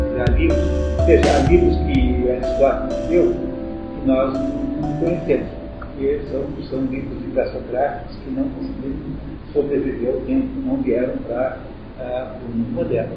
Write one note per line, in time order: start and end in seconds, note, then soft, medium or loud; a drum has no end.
0.00 5.99 A3 medium
0.00 2.15 D4 medium
0.00 2.15 F#4 medium
0.00 0.23 C5 medium
0.00 4.07 C5 medium
0.27 0.96 D2 loud
0.27 kick loud
0.50 0.96 D5 loud
0.99 1.45 D2 loud
0.99 1.22 E5 medium
1.23 1.68 F#5 medium
1.23 snare loud
1.47 1.93 D2 loud
1.47 kick medium
1.95 2.18 D2 loud
1.95 kick medium
2.19 5.99 C4 medium
2.19 5.99 E4 medium
2.43 2.88 E5 medium
2.90 4.07 D5 medium
4.11 6.01 D5 medium
4.35 4.80 E5 medium
4.83 5.06 F#5 medium
5.07 5.52 E5 medium
6.03 9.83 A3 medium
6.03 9.83 D4 medium
6.03 9.83 F#4 medium
6.03 9.83 C5 medium
6.27 6.72 D5 medium
6.75 7.91 C5 medium
8.18 8.63 D5 medium
8.67 8.90 E5 medium
8.91 9.36 F#5 medium